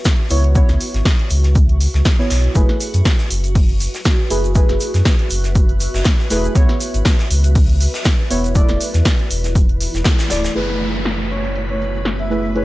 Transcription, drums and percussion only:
0.05 kick, snare, closed hi-hat, shaker
0.30 open hi-hat, shaker
0.44 closed hi-hat
0.55 kick, closed hi-hat, shaker
0.69 snare, closed hi-hat
0.81 open hi-hat, shaker
0.94 snare, closed hi-hat
1.05 kick, snare, closed hi-hat, shaker
1.19 closed hi-hat
1.30 open hi-hat, shaker
1.44 snare, closed hi-hat
1.55 kick, closed hi-hat, shaker
1.69 closed hi-hat
1.81 open hi-hat, shaker
1.94 snare, closed hi-hat
2.05 kick, snare, closed hi-hat, shaker
2.19 snare
2.30 snare, open hi-hat, shaker
2.44 closed hi-hat
2.55 kick, closed hi-hat, shaker
2.69 snare, closed hi-hat
2.80 open hi-hat, shaker
2.94 closed hi-hat, shaker
3.05 kick, snare, closed hi-hat, shaker
3.19 snare, closed hi-hat
3.31 open hi-hat, shaker
3.44 closed hi-hat, shaker
3.55 kick, closed hi-hat, open hi-hat, shaker
3.69 closed hi-hat
3.80 open hi-hat, shaker
3.94 snare, closed hi-hat, shaker
4.05 kick, snare, closed hi-hat, shaker
4.30 open hi-hat, shaker
4.44 closed hi-hat, shaker
4.55 kick, closed hi-hat, shaker
4.69 snare, closed hi-hat
4.80 open hi-hat, shaker
4.94 snare, closed hi-hat, shaker
5.05 kick, snare, closed hi-hat, shaker
5.19 closed hi-hat
5.30 open hi-hat, shaker
5.31 shaker
5.44 snare, closed hi-hat, shaker
5.55 kick, closed hi-hat, shaker
5.69 closed hi-hat
5.80 open hi-hat, shaker
5.94 snare, closed hi-hat, shaker
6.05 kick, snare, closed hi-hat, shaker
6.19 snare
6.30 snare, open hi-hat, shaker
6.44 closed hi-hat, shaker
6.55 kick, closed hi-hat, shaker
6.69 snare, closed hi-hat
6.80 open hi-hat, shaker
6.94 closed hi-hat, shaker
7.05 kick, snare, closed hi-hat, shaker
7.19 snare, closed hi-hat
7.31 open hi-hat, shaker
7.44 closed hi-hat, shaker
7.55 kick, closed hi-hat, open hi-hat, shaker
7.69 closed hi-hat
7.81 open hi-hat, shaker
7.94 snare, closed hi-hat, shaker
8.04 kick, snare, closed hi-hat, shaker
8.06 shaker
8.31 open hi-hat, shaker
8.44 closed hi-hat, shaker
8.55 kick, closed hi-hat, shaker
8.69 snare, closed hi-hat
8.81 open hi-hat, shaker
8.94 snare, closed hi-hat, shaker
9.05 kick, snare, closed hi-hat, shaker
9.19 closed hi-hat
9.30 open hi-hat, shaker
9.44 snare, closed hi-hat, shaker
9.55 kick, closed hi-hat, shaker
9.69 closed hi-hat
9.81 open hi-hat, shaker
9.94 snare, closed hi-hat, shaker
10.04 kick, snare, closed hi-hat, shaker
10.19 snare, closed hi-hat, shaker
10.30 snare, open hi-hat, shaker
10.44 snare, closed hi-hat, shaker
10.56 closed hi-hat
10.69 snare
10.81 shaker
10.94 closed hi-hat
11.05 snare, closed hi-hat, shaker
11.31 shaker
11.44 closed hi-hat, shaker
11.56 closed hi-hat, shaker
11.69 closed hi-hat
11.81 shaker
11.95 shaker
12.05 snare, closed hi-hat, shaker
12.19 closed hi-hat
12.31 shaker
12.45 shaker
12.56 closed hi-hat, shaker

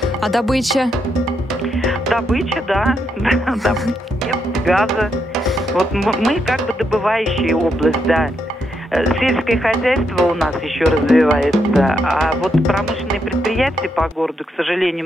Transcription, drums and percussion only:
0.02 bombo low, cowbell, djembe slap, djembe tone, low conga, djembe bass
0.14 bombo rim, high conga
0.25 cowbell, high conga
0.37 djembe slap
0.48 bombo low, djembe tone, low conga
0.61 high conga
0.70 bombo rim, cowbell, djembe slap, high conga
0.83 high conga
0.93 bombo rim, bombo low, djembe slap, djembe tone, djembe bass, low conga
1.05 bombo rim, djembe slap, djembe tone, high conga
1.15 bombo rim, cowbell, djembe bass
1.27 bombo rim, djembe tone
1.39 bombo low, djembe tone, low conga
1.50 cowbell, djembe slap, high conga
1.61 djembe slap, djembe tone
1.73 bombo rim, djembe bass
1.84 bombo rim, bombo low, cowbell, djembe slap, djembe tone, high conga, djembe bass, low conga
1.96 bombo rim, djembe slap, high conga
2.06 bombo rim, cowbell, djembe slap, high conga
2.18 djembe slap, djembe tone, high conga
2.29 bombo low, djembe tone, djembe bass, low conga
2.41 high conga, djembe tone
2.52 bombo rim, cowbell, djembe slap
2.74 bombo rim, bombo low, djembe slap, djembe tone, low conga, djembe bass
2.86 djembe slap, djembe bass
2.97 bombo rim, cowbell, djembe slap, high conga
3.09 bombo rim, djembe slap
3.19 bombo low, djembe slap, djembe tone, low conga
3.31 cowbell, high conga, djembe bass
3.65 bombo low, cowbell, djembe slap, djembe tone, low conga, djembe bass
3.77 bombo rim, high conga
3.88 cowbell, high conga
4.00 djembe slap
4.11 bombo low, djembe tone, low conga
4.21 djembe slap, high conga
4.32 bombo rim, cowbell, djembe slap, djembe tone
4.44 djembe tone
4.55 bombo rim, bombo low, djembe slap, djembe tone, djembe bass, low conga
4.67 bombo rim, djembe slap, djembe tone, high conga
4.78 bombo rim, cowbell, djembe tone
4.89 bombo rim, djembe slap
5.00 bombo low, djembe tone, low conga
5.12 bombo rim, cowbell, djembe slap, djembe tone, high conga
5.24 djembe slap
5.35 bombo rim, djembe slap
5.46 bombo low, cowbell, djembe slap, djembe tone, low conga, djembe bass
5.57 bombo rim, djembe slap, high conga
5.68 cowbell, djembe slap, high conga
5.80 djembe slap
5.91 bombo low, djembe tone, low conga
6.02 djembe slap, high conga
6.13 bombo rim, cowbell, djembe slap, high conga
6.25 djembe slap, high conga
6.36 bombo rim, bombo low, djembe tone, djembe bass, low conga
6.48 djembe slap, high conga
6.58 bombo rim, cowbell, djembe slap
6.71 bombo rim
6.81 bombo low, djembe tone, low conga
6.93 bombo rim, cowbell, djembe slap, high conga
7.05 djembe slap
7.16 bombo rim
7.26 bombo low, cowbell, djembe slap, djembe tone, low conga, djembe bass
7.38 bombo rim, djembe tone, high conga
7.48 cowbell, djembe tone
7.60 djembe slap, djembe tone
7.71 bombo low, djembe tone, low conga
7.83 high conga, djembe tone
7.93 bombo rim, cowbell, djembe slap, djembe tone
8.05 djembe tone
8.16 bombo rim, bombo low, djembe tone, low conga, djembe bass
8.28 bombo rim, djembe slap, high conga
8.38 bombo rim, cowbell
8.50 bombo rim
8.61 bombo low, djembe tone, low conga
8.73 bombo rim, djembe slap, high conga
8.95 bombo rim, djembe tone
9.06 bombo rim, bombo low, cowbell, djembe slap, djembe tone, high conga, low conga, djembe bass
9.18 bombo rim, high conga
9.29 cowbell, djembe slap, djembe tone
9.41 djembe slap
9.51 bombo low, djembe slap, djembe tone, high conga, low conga
9.62 djembe slap, high conga
9.74 bombo rim, cowbell, djembe slap, djembe tone
9.96 bombo rim, bombo low, djembe tone, low conga, djembe bass
10.07 djembe slap, high conga
10.18 bombo rim, cowbell, djembe slap
10.30 bombo rim, high conga
10.41 bombo low, djembe slap, djembe tone, low conga
10.53 cowbell, djembe slap, low conga
10.63 bombo rim, high conga
10.75 high conga
10.86 bombo low, cowbell, djembe slap, high conga, djembe tone, low conga, djembe bass
10.97 bombo rim, high conga, djembe tone
11.08 bombo rim, cowbell, djembe slap, high conga
11.20 djembe slap, djembe tone
11.31 bombo rim, bombo low, high conga, djembe tone, djembe bass
11.43 djembe slap
11.53 cowbell, djembe slap
11.65 bombo rim, djembe tone
11.75 bombo low, djembe slap, djembe tone, djembe bass, low conga
11.87 djembe slap, high conga, djembe tone
11.98 bombo rim, cowbell, djembe bass
12.10 djembe slap
12.20 bombo low, djembe slap, djembe tone
12.32 bombo rim, cowbell, djembe slap, high conga, djembe tone
12.44 djembe slap
12.55 djembe tone
12.65 bombo low, cowbell, djembe slap, djembe tone, high conga, djembe bass, low conga
12.77 bombo rim, djembe slap, high conga
12.88 bombo rim, cowbell, djembe slap
12.99 djembe slap, djembe tone
13.10 bombo rim, bombo low, djembe slap, djembe tone, high conga
13.22 djembe tone, high conga
13.32 cowbell, djembe slap, djembe bass
13.45 bombo rim, djembe slap
13.55 bombo low, djembe tone, djembe bass, low conga
13.67 djembe slap, high conga
13.78 bombo rim, cowbell
13.89 djembe slap
14.00 bombo low, djembe tone

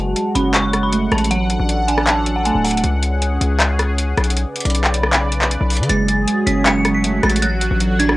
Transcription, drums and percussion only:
0.16 closed hi-hat
0.35 closed hi-hat
0.54 clap, closed hi-hat
0.73 cross-stick, closed hi-hat
0.93 closed hi-hat
1.12 cross-stick, closed hi-hat
1.18 closed hi-hat
1.24 closed hi-hat
1.31 closed hi-hat
1.50 closed hi-hat
1.69 closed hi-hat
1.88 closed hi-hat
1.98 cross-stick
2.07 clap, closed hi-hat
2.26 closed hi-hat
2.45 closed hi-hat
2.65 closed hi-hat, open hi-hat
2.71 closed hi-hat
2.77 closed hi-hat
2.84 closed hi-hat
3.03 closed hi-hat
3.22 closed hi-hat
3.41 closed hi-hat
3.60 clap, closed hi-hat
3.79 cross-stick, closed hi-hat
3.98 closed hi-hat
4.17 cross-stick, closed hi-hat
4.24 closed hi-hat
4.30 closed hi-hat
4.37 closed hi-hat
4.56 closed hi-hat
4.60 closed hi-hat
4.65 closed hi-hat
4.70 closed hi-hat
4.75 closed hi-hat
4.84 clap
4.94 closed hi-hat
5.03 cross-stick
5.13 clap, closed hi-hat
5.32 closed hi-hat
5.42 clap
5.51 closed hi-hat
5.70 closed hi-hat, open hi-hat
5.77 closed hi-hat
5.83 closed hi-hat
5.89 closed hi-hat
6.08 closed hi-hat
6.28 closed hi-hat
6.47 closed hi-hat
6.66 clap, closed hi-hat
6.85 cross-stick, closed hi-hat
7.04 closed hi-hat
7.23 cross-stick, closed hi-hat
7.30 closed hi-hat
7.36 closed hi-hat
7.42 closed hi-hat
7.61 closed hi-hat
7.80 closed hi-hat
8.00 closed hi-hat
8.09 cross-stick

